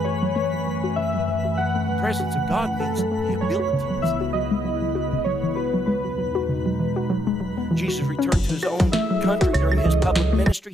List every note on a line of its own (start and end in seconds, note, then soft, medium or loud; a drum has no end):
0.00 3.38 F#2 medium
0.00 3.38 E3 medium
0.00 3.38 A3 medium
0.00 7.71 B4 medium
0.00 3.38 G#5 medium
0.00 7.71 B5 medium
0.04 0.22 F#4 medium
0.04 0.33 C#5 medium
0.22 0.31 F#3 loud
0.35 0.47 A3 loud
0.35 0.99 C#5 medium
0.53 0.58 F#3 medium
0.66 0.73 F#3 medium
0.84 0.93 F#4 loud
0.96 1.09 C#3 medium
0.96 1.60 E5 loud
1.14 1.20 F#3 medium
1.28 1.39 E3 medium
1.45 1.58 F#4 medium
1.57 1.70 F#3 loud
1.57 2.84 F#5 loud
1.75 1.84 A3 loud
1.89 1.96 F#3 medium
2.06 2.12 F#3 medium
2.20 2.31 F#4 loud
2.37 2.46 C#3 medium
2.50 2.57 F#3 medium
2.68 2.76 E3 medium
2.80 2.97 F#4 medium
2.80 3.43 A4 medium
2.98 3.07 F#3 loud
3.12 3.23 A3 loud
3.29 3.34 F#3 medium
3.41 5.84 C#2 medium
3.41 5.85 C#3 medium
3.41 3.49 F#3 medium
3.41 5.84 B3 medium
3.41 5.85 E4 medium
3.41 4.05 C#5 loud
3.59 3.68 F#4 loud
3.73 3.84 C#3 medium
3.90 3.95 F#3 medium
4.02 4.15 E3 medium
4.02 4.16 E5 medium
4.21 4.33 F#4 medium
4.33 4.45 F#3 loud
4.33 5.17 D#5 loud
4.51 4.60 G#3 loud
4.65 4.71 F#3 medium
4.82 4.87 F#3 medium
4.95 5.07 F#4 loud
5.12 5.21 C#3 medium
5.18 5.25 D#5 medium
5.24 5.33 F#3 medium
5.24 5.57 C#5 medium
5.43 5.52 E3 medium
5.55 5.73 F#4 medium
5.55 5.85 B4 medium
5.74 5.83 F#3 loud
5.86 7.69 E2 medium
5.86 7.69 B2 medium
5.86 7.69 G#3 medium
5.86 5.99 G#3 loud
5.86 7.69 D#4 medium
5.86 7.05 B4 medium
6.04 6.10 F#3 medium
6.18 6.25 F#3 medium
6.35 6.44 F#4 loud
6.49 6.60 C#3 medium
6.66 6.71 F#3 medium
6.79 6.90 E3 medium
6.96 7.09 F#4 medium
7.10 7.21 F#3 loud
7.27 7.36 G#3 medium
7.40 7.52 F#3 medium
7.57 7.66 B3 medium
7.71 7.87 E3 medium
7.88 7.97 F#4 medium
8.01 8.13 C#3 medium
8.19 8.24 C#4 loud
8.32 8.46 F#1 loud
8.32 10.52 F#3 medium
8.32 8.39 F#3 medium
8.32 10.52 E4 medium
8.32 10.52 G#4 medium
8.32 10.52 A4 medium
8.32 kick loud
8.32 closed hi-hat medium
8.32 crash loud
8.49 8.58 E3 medium
8.49 closed hi-hat soft
8.63 8.79 F#4 medium
8.63 high woodblock medium
8.80 8.89 F#3 loud
8.80 kick loud
8.80 closed hi-hat medium
8.92 9.05 A3 loud
8.92 9.56 E5 loud
8.92 snare loud
8.92 closed hi-hat medium
9.11 9.16 F#3 medium
9.24 9.31 F#3 medium
9.41 9.50 F#4 loud
9.41 kick loud
9.41 closed hi-hat medium
9.53 9.80 C#2 medium
9.53 9.66 C#3 medium
9.53 9.79 C#5 loud
9.53 closed hi-hat medium
9.53 high woodblock medium
9.72 9.77 F#3 medium
9.72 high woodblock medium
9.77 9.84 E5 medium
9.84 10.42 C#2 medium
9.84 9.96 E3 medium
9.84 10.52 D#5 loud
10.02 10.15 F#4 medium
10.02 kick loud
10.02 closed hi-hat medium
10.15 10.27 F#3 loud
10.15 snare loud
10.15 closed hi-hat medium
10.33 10.42 A3 loud
10.46 10.52 F#1 loud
10.46 10.52 F#3 medium
10.46 kick loud
10.46 high woodblock medium